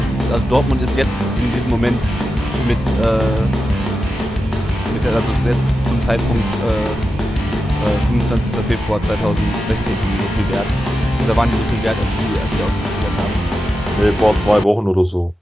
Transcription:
<<
  \new Staff \with { instrumentName = "Distorted electric guitar" } { \clef bass \time 4/4 \key c \lydian \tempo 4 = 180 <c g>8 <c g>8 <c g>8 <c g>8 <c g>8 <c g>8 <c g c'>8 <c g>8 | <d, a, d>8 <d, a,>8 <d, a,>8 <d, a,>8 <g, d g>8 <g, d>8 <g, d g>8 <c g c'>8 | <c g>8 <c g>8 <c g>8 <c g>8 <c g>8 <c g>8 <c g c'>8 <c g>8 | <d, a, d>8 <d, a,>8 <d, a,>8 <d, a,>8 <g, d g>8 <g, d>8 <g, d g>8 <c g c'>8 |
<c g>8 <c g>8 <c g>8 <c g>8 <c g>8 <c g>8 <c g c'>8 <c g>8 | <d, a, d>8 <d, a,>8 <d, a,>8 <d, a,>8 <g, d g>8 <g, d>8 <g, d g>8 <c g c'>8 | <c g>8 <c g>8 <c g>8 <c g>8 <a, e a>8 <a, e>8 <a, e a>8 <a, e>8 | <bes, f bes>8 <bes, f bes>8 <bes, f bes>8 <bes, f bes>8 <bes, f bes>8 <bes, f bes>8 <bes, f bes>8 <bes, f bes>8 |
<c g c'>8 <c g c'>8 <c g c'>8 <c g c'>8 <c g c'>8 <c g c'>8 <c g c'>8 <c g c'>8 | <g, d g>8 <g, d g>8 <g, d g>8 <g, d g>8 <g, d g>8 <g, d g>8 <g, d g>8 <f, c f>8 | <f, c f>8 <f, c f>8 <f, c f>8 <f, c f>8 <f, c f>8 <f, c f>8 <f, c f>8 <f, c f>8 | }
  \new Staff \with { instrumentName = "Distorted electric guitar" } { \clef bass \time 4/4 \key c \lydian <c g>8 <c g>8 <c g>8 <c g>8 <c g>8 <c g>8 <c g c'>8 <c g>8 | <d, a, d>8 <d, a,>8 <d, a,>8 <d, a,>8 <g, d g>8 <g, d>8 <g, d g>8 <c g c'>8 | <c g>8 <c g>8 <c g>8 <c g>8 <c g>8 <c g>8 <c g c'>8 <c g>8 | <d, a, d>8 <d, a,>8 <d, a,>8 <d, a,>8 <g, d g>8 <g, d>8 <g, d g>8 <c g c'>8 |
<c g>8 <c g>8 <c g>8 <c g>8 <c g>8 <c g>8 <c g c'>8 <c g>8 | <d, a, d>8 <d, a,>8 <d, a,>8 <d, a,>8 <g, d g>8 <g, d>8 <g, d g>8 <c g c'>8 | <c g>8 <c g>8 <c g>8 <c g>8 <a, e a>8 <a, e>8 <a, e a>8 <a, e>8 | <bes, f bes>8 <bes, f bes>8 <bes, f bes>8 <bes, f bes>8 <bes, f bes>8 <bes, f bes>8 <bes, f bes>8 <bes, f bes>8 |
<c g c'>8 <c g c'>8 <c g c'>8 <c g c'>8 <c g c'>8 <c g c'>8 <c g c'>8 <c g c'>8 | <g, d g>8 <g, d g>8 <g, d g>8 <g, d g>8 <g, d g>8 <g, d g>8 <g, d g>8 <f, c f>8 | <f, c f>8 <f, c f>8 <f, c f>8 <f, c f>8 <f, c f>8 <f, c f>8 <f, c f>8 <f, c f>8 | }
  \new Staff \with { instrumentName = "Picked electric bass" } { \clef bass \time 4/4 \key c \lydian c,4 c,4 c,8 c,8 g,8 g,8 | d,,4 d,,4 g,,8 g,,8 d,8 c,8 | c,4 c,4 c,8 c,8 g,8 g,8 | d,,4 fis,,4 g,,8 g,,8 d,8 c,8 |
c,4 c,4 c,8 c,8 g,8 g,8 | d,,4 fis,,4 g,,8 g,,8 d,8 c,8 | c,4 gis,,4 a,,8 a,,8 e,8 e,8 | bes,,4 bes,,8 bes,,8 bes,,8 bes,,8 g,,4 |
c,8 c,8 c,8 c,8 c,8 c,8 a,,8 fis,,8 | g,,4 g,,8 g,,8 g,,8 g,,8 e,,8 f,,8 | f,,8 f,,8 f,,8 f,,8 f,,8 f,,8 d,,8 a,,8 | }
  \new DrumStaff \with { instrumentName = "Drums" } \drummode { \time 4/4 <cymc bd>8 sn8 <cymc bd>8 sn8 <cymc bd>8 sn8 <cymc bd>8 sn8 | <cymc bd>8 sn8 <cymc bd>8 sn8 <cymc bd>8 sn8 <cymc bd>8 sn8 | <cymc bd>8 sn8 <cymc bd>8 sn8 <cymc bd>8 sn8 <cymc bd>8 sn8 | <cymc bd>8 sn8 <cymc bd>8 sn8 <cymc bd>8 sn8 <cymc bd>8 sn8 |
<cymc bd>8 sn8 <cymc bd>8 sn8 <cymc bd>8 sn8 <cymc bd>8 sn8 | <cymc bd>8 sn8 <cymc bd>8 sn8 <cymc bd>8 sn8 <cymc bd>8 sn8 | <cymc bd>8 sn8 <cymc bd>8 sn8 <bd sn>4 <bd sn>8 sn8 | <cymc bd>8 sn8 <bd cymr>8 sn8 <bd cymr>8 sn8 <bd cymr>8 sn8 |
<bd cymr>8 sn8 <bd cymr>8 sn8 <bd cymr>8 sn8 <bd cymr>8 sn8 | <cymc bd>8 sn8 <bd cymr>8 sn8 <bd cymr>8 sn8 <bd cymr>8 sn8 | <bd cymr>8 sn8 <bd cymr>8 sn8 <bd cymr>8 sn8 <bd sn>8 sn8 | }
>>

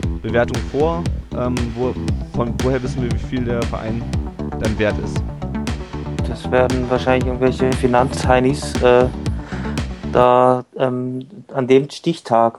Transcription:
<<
  \new Staff \with { instrumentName = "Synth arpeggio sound" } { \clef bass \time 4/4 \key d \mixolydian \tempo 4 = 117 r1 | d16 e16 g16 d16 e16 g16 d16 e16 g16 d16 e16 g16 d16 e16 g16 d16 | d16 fis16 a16 d16 fis16 a16 d16 fis16 a16 d16 fis16 a16 d16 fis16 a16 d16 | d16 e16 g16 d16 e16 g16 d16 e16 g16 d16 e16 g16 d16 e16 g16 d16 |
d16 fis16 a16 d16 fis16 a16 d16 fis16 a16 d16 fis16 a16 d16 fis16 a16 d16 | }
  \new Staff \with { instrumentName = "Fingered electric bass" } { \clef bass \time 4/4 \key d \mixolydian e,16 r16 e,16 e,16 e,16 r16 e,16 e,16 e,,16 r16 d,16 e,16 d,16 r16 e,16 e,16 | c,16 r16 c,16 c,16 c,16 r16 c,16 c,16 g,,16 r16 g,,16 c,16 c,16 r16 c,16 c,16 | d,16 r16 d,16 d,16 d,16 r16 d,16 d,16 a,,16 r16 c,16 d,16 d,16 r16 d,16 d,16 | e,16 r16 e,16 e,16 e,16 r16 e,16 e,16 e,,16 r16 d,16 e,16 e,16 r16 e,16 e,16 |
d,16 r16 d,16 d,16 d,16 r16 d,16 d,16 a,,16 r16 c,16 d,16 c,16 r16 d,16 d,16 | }
  \new DrumStaff \with { instrumentName = "Drums" } \drummode { \time 4/4 bd4 <bd sn>8 bd8 bd4 <bd sn>4 | bd4 <bd sn>4 bd4 <bd sn>4 | bd4 <bd sn>8 bd8 bd4 <bd sn>4 | bd4 <bd sn>4 bd4 <bd sn>4 |
bd4 <bd sn>8 bd8 bd4 <bd sn>4 | }
>>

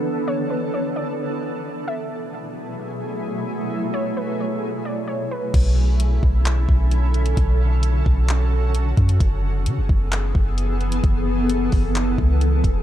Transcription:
<<
  \new Staff \with { instrumentName = "Synth pluck" } { \time 4/4 \key b \dorian \tempo 4 = 131 r8 cis''8 b'8 cis''8 d''2 | e''2. r4 | r8 cis''8 b'8 cis''4 d''8 cis''8 b'8 | r1 |
r1 | r1 | r1 | }
  \new Staff \with { instrumentName = "Ambient pad" } { \time 4/4 \key b \dorian << { <d e b a'>1 | <b, fis a gis'>1~ | <b, fis a gis'>1 | <d cis' a'>1~ |
<d cis' a'>1 | <e b a'>1~ | <e b a'>1 | } \\ { d'1 | e'1~ | e'1 | e'1 |
fis'1 | gis'1~ | gis'1 | } >> }
  \new Staff \with { instrumentName = "808-style bass" } { \clef bass \time 4/4 \key b \dorian r1 | r1 | r1 | b,,4. b,,4 b,,4. |
b,,4. b,,2 fis,8 | fis,,4 cis16 fis,,16 fis,,4 fis,,4. | fis,,4. fis,,4 cis,4 e,,8 | }
  \new DrumStaff \with { instrumentName = "Drums" } \drummode { \time 4/4 r4 r4 r4 r4 | r4 r4 r4 r4 | r4 r4 r4 r4 | <cymc hh bd>4 hh8 bd8 <hc hh>8 bd8 hh8 hh16 hh16 |
<hh bd>4 hh8 bd8 <hc hh>4 hh8 <hh bd>16 hh16 | <hh bd>4 hh8 bd8 <hc hh>8 bd8 hh8 hh16 hh16 | <hh bd>4 hh8 <hho bd>8 <hc hh>8 bd8 hh8 <hh bd>8 | }
>>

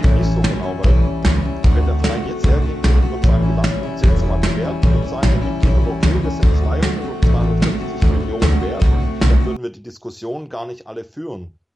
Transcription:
<<
  \new Staff \with { instrumentName = "Steel-string acoustic guitar" } { \time 4/4 \key a \mixolydian \tempo 4 = 150 <a, e g cis' e'>8 <g cis' e'>8 <e g cis' e'>8 <g cis' e'>8 <a, e g cis' e'>8 <g cis' e'>8 <e g cis' e'>8 <g cis' e'>8 | <d a c' fis'>8 <a c' fis'>8 <d a c' fis'>8 <a c' fis'>8 <d a c' fis'>8 <a c' fis'>8 <d a c' fis'>8 <a c' fis'>8 | <a, e g cis' e'>8 <g cis' e'>8 <e g cis' e'>8 <g cis' e'>8 <a, e g cis' e'>8 <g cis' e'>8 <e g cis' e'>8 <g cis' e'>8 | <a, e g cis' e'>8 <g cis' e'>8 <e g cis' e'>8 <g cis' e'>8 <a, e g cis' e'>8 <g cis' e'>8 <e g cis' e'>8 <g cis' e'>8 |
<d a c' fis'>8 <a c' fis'>8 <d a c' fis'>8 <a c' fis'>8 <d a c' fis'>8 <a c' fis'>8 <d a c' fis'>8 <a c' fis'>8 | <d a c' fis'>8 <a c' fis'>8 <d a c' fis'>8 <a c' fis'>8 <d a c' fis'>8 <a c' fis'>8 <d a c' fis'>8 <a c' fis'>8 | }
  \new Staff \with { instrumentName = "Upright bass" } { \clef bass \time 4/4 \key a \mixolydian a,,4. r8 b,,8 r8 cis,8 r8 | d,4. r8 c,8 r8 b,,8 r8 | a,,4. r8 e,,4. r8 | a,,8 r8 a,,8 r8 b,,8 r8 cis,8 r8 |
d,4. r8 a,,4. r8 | d,8 r8 d,8 r8 c,8 r8 b,,8 r8 | }
  \new DrumStaff \with { instrumentName = "Drums" } \drummode { \time 4/4 <hho bd>4 sn4 <hho bd>4 <hho sn>4 | <hho bd>4 sn4 <hho bd>4 <hho sn>4 | <hho bd>4 sn4 <hho bd>4 sn4 | <hho bd>4 sn4 <hho bd>4 <hho sn>4 |
<hho bd>4 <hho sn>4 <hho bd>4 <hho sn>4 | <hho bd>4 <hho sn>4 <hho bd>4 <hho sn>4 | }
>>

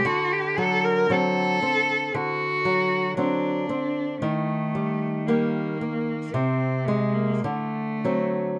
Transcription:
<<
  \new Staff \with { instrumentName = "Cello" } { \time 4/4 \key d \phrygian \tempo 4 = 57 fis'16 g'16 a'16 bes'16 a'4 fis'4 d'4 | a4 bes4 c'8 aes16 bes16 a4 | }
  \new Staff \with { instrumentName = "Nylon-string guitar" } { \clef bass \time 4/4 \key d \phrygian d8 fis8 <fis c'>8 c'8 d8 fis8 <fis c'>8 c'8 | ees8 g8 <g bes>8 bes8 c8 aes8 d8 <fis c'>8 | }
>>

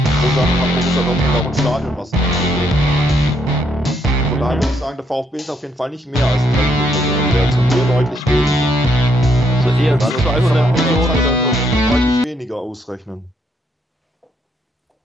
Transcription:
<<
  \new Staff \with { instrumentName = "Distorted electric guitar" } { \clef bass \time 4/4 \key d \dorian \tempo 4 = 78 d,8 f,4 d,16 d,16 d,8 r16 f,8. d,8~ | d,16 d,16 d,8 r16 c16 d,8 r2 | b,8 d4 b,16 b,16 b,8 r16 d8. b,8~ | b,16 b,16 b,8 r16 a,16 b,8 e16 f16 b8 b,16 a16 b8 | }
  \new Staff \with { instrumentName = "Distorted electric guitar" } { \clef bass \time 4/4 \key d \dorian d,8 f,4 d,16 d,16 d,8 r16 f,8. d,8~ | d,16 d,16 d,8 r16 c16 d,8 r2 | b,8 d4 b,16 b,16 b,8 r16 d8. b,8~ | b,16 b,16 b,8 r16 a,16 b,8 e16 f16 b8 b,16 a16 b8 | }
  \new Staff \with { instrumentName = "Picked electric bass" } { \clef bass \time 4/4 \key d \dorian d,,8 f,,4 d,,16 d,,16 d,,8 r16 f,,8. d,,8~ | d,,16 d,,16 d,,8 r16 c,16 d,,8 r2 | b,,8 d,4 b,,16 b,,16 b,,8 r16 d,8. b,,8~ | b,,16 b,,16 b,,8 r16 a,,16 b,,8 e,16 f,16 b,8 b,,16 a,16 b,8 | }
  \new DrumStaff \with { instrumentName = "Drums" } \drummode { \time 4/4 <cymc hho bd>8 bd8 hho8 bd8 <hho sn>8. bd16 hho8 bd8 | <hho bd>4 hho16 <bd sn>8. <hho bd sn>4 hho4 | <hho bd>8 bd8 hho8 bd8 <hho sn>8. bd16 hho8 bd8 | <hho bd>4 hho16 bd8. <hho sn>16 bd16 bd8 hho16 bd16 bd8 | }
>>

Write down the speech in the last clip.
Unter anderem hat Borussia Dortmund auch ein Stadion, was ihnen gehört. Von mhm. daher würde ich sagen, der VfB ist auf jeden Fall nicht mehr als 300 Millionen wert, sondern eher deutlich weniger. Also eher so 200 also Millionen oder so. von deutlich weniger ausrechnen.